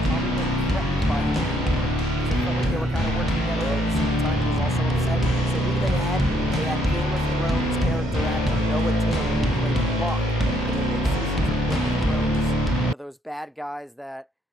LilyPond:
<<
  \new Staff \with { instrumentName = "Distorted electric guitar" } { \clef bass \time 4/4 \key b \minor \tempo 4 = 93 <b,, fis, b,>4 <fis, cis fis>8 <d, a, d>8 <b,, fis, b,>8 <d, a, d>4 <b,, fis, b,>8 | <b,, fis,>8 <d, a, d>8 <a, e a>4 <d, a, d>4 <b,, fis, b,>4 | <b,, fis, b,>4 <fis, cis fis>8 <d, a, d>8 <b,, fis, b,>8 <d, a, d>4 <b,, fis, b,>8 | <b,, fis,>8 <d, a, d>8 <a, e a>4 <d, a, d>8 <b,, fis, b,>8 <a, e a>4 |
<b,, fis, b,>4 <fis, cis fis>8 <d, a, d>8 <b,, fis, b,>8 <d, a, d>4 <b,, fis, b,>8 | }
  \new Staff \with { instrumentName = "Distorted electric guitar" } { \clef bass \time 4/4 \key b \minor <b,, fis, b,>4 <fis, cis fis>8 <d, a, d>8 <b,, fis, b,>8 <d, a, d>4 <b,, fis, b,>8 | <b,, fis,>8 <d, a, d>8 <a, e a>4 <d, a, d>4 <b,, fis, b,>4 | <b,, fis, b,>4 <fis, cis fis>8 <d, a, d>8 <b,, fis, b,>8 <d, a, d>4 <b,, fis, b,>8 | <b,, fis,>8 <d, a, d>8 <a, e a>4 <d, a, d>8 <b,, fis, b,>8 <a, e a>4 |
<b,, fis, b,>4 <fis, cis fis>8 <d, a, d>8 <b,, fis, b,>8 <d, a, d>4 <b,, fis, b,>8 | }
  \new Staff \with { instrumentName = "Distorted electric guitar" } { \clef bass \time 4/4 \key b \minor <b,, fis, b,>4 <fis, cis fis>8 <d, a, d>8 <b,, fis, b,>8 <d, a, d>4 <b,, fis, b,>8 | <b,, fis,>8 <d, a, d>8 <a, e a>4 <d, a, d>4 <b,, fis, b,>4 | <b,, fis, b,>4 <fis, cis fis>8 <d, a, d>8 <b,, fis, b,>8 <d, a, d>4 <b,, fis, b,>8 | <b,, fis,>8 <d, a, d>8 <a, e a>4 <d, a, d>8 <b,, fis, b,>8 <a, e a>4 |
<b,, fis, b,>4 <fis, cis fis>8 <d, a, d>8 <b,, fis, b,>8 <d, a, d>4 <b,, fis, b,>8 | }
  \new Staff \with { instrumentName = "Picked electric bass" } { \clef bass \time 4/4 \key b \minor b,,,4 fis,,8 d,,8 b,,,8 d,,4 b,,,8 | b,,,8 d,,8 a,,4 d,,4 b,,,4 | b,,,4 fis,,8 d,,8 b,,,8 d,,4 b,,,8 | b,,,8 d,,8 a,,4 d,,8 b,,,8 a,,4 |
b,,,4 fis,,8 d,,8 b,,,8 d,,4 b,,,8 | }
  \new DrumStaff \with { instrumentName = "Drums" } \drummode { \time 4/4 <bd cymr>8 cymr8 <bd cymr>8 <bd cymr>8 <cymr sn>8 <bd cymr>8 cymr8 <bd cymr>8 | <bd cymr>8 cymr8 <bd cymr>8 cymr8 sn8 tommh16 tommh16 toml8 tomfh16 tomfh16 | <cymc bd>8 cymc8 <cymc bd>8 <cymc bd>8 <cymc sn>8 <cymc bd>8 cymc8 <cymc bd>8 | <cymc bd>8 cymc8 <cymc bd>8 cymc8 <cymc sn>8 <cymc bd>8 <cymc bd>8 cymc8 |
<cymc bd>8 cymc8 <cymc bd>8 <cymc bd>8 <cymc sn>8 <cymc bd>8 cymc8 <cymc bd>8 | }
>>